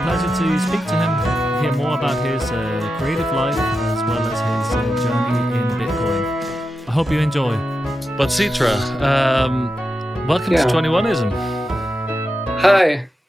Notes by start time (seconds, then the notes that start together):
Already playing: B3
0.07 F#3 A3 C#4 F#4 A4, frame drum
0.48 B3 B4
0.67 C#4 C#5, frame drum
0.86 A2 D#4 D#5
1.05 E4 E5, frame drum
1.22 B2 B3 E4 F#4 F#5, frame drum
1.63 D#4 D#5 E5
1.82 E4 E5, frame drum
2.00 B2 B3 D#4 F#4 D#5
2.22 frame drum
2.38 E3 G#3 B3 E4 C5, frame drum
2.45 B4
2.80 C#4 C#5
2.99 D#4 D#5, frame drum
3.15 G#3 B3 E4
3.19 E5
3.38 frame drum
3.54 A2 A3 E4 F#4 F#5, frame drum
3.76 D#4 D#5
3.95 E4 E5
4.14 D#4 D#5, frame drum
4.30 A3 C#4 E4 C#5
4.53 frame drum
4.69 B2 B3 D#4 B4, frame drum
4.90 D#4 D#5
5.10 C#4 C#5
5.29 D#4 D#5, frame drum
5.50 B3 B4
5.70 frame drum
5.79 F#4 F#5
5.84 E3 G#3 B3 E4
5.89 E3 E5, frame drum
6.48 frame drum
6.87 frame drum
7.06 C#3 E4 C#5, frame drum
7.45 G#3 C#4 E4 F#4
7.84 G#3 C#4 E4 G#4 C#5, frame drum
8.04 A4
8.22 B2 B4 E5, frame drum
8.28 D#5
8.61 D#4 F#4 G#4
8.81 F#4
8.99 D#4 F#4 D#5, frame drum
9.38 A2 E4 D5, frame drum
9.43 C#5
9.77 C#4 F#4 C#5
10.15 C#4 F#4 G#4, frame drum
10.35 A4
10.53 B2 B4 E5, frame drum
10.92 B3 E4 G#4
11.11 F#4
11.30 B2 B3 D#4 F#4 F#5, frame drum
11.69 A2 E4 C#5, frame drum
12.07 A3 C#4 E4 C#5 E5
12.27 D#5
12.46 B2 A3 C#4 E4 C#5, frame drum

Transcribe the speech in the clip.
pleasure to speak to him, hear more about his uh, creative life, as well as his uh, journey in Bitcoin. I hope you enjoy. But Citra, um, welcome Yeah. to 21ism. Hi.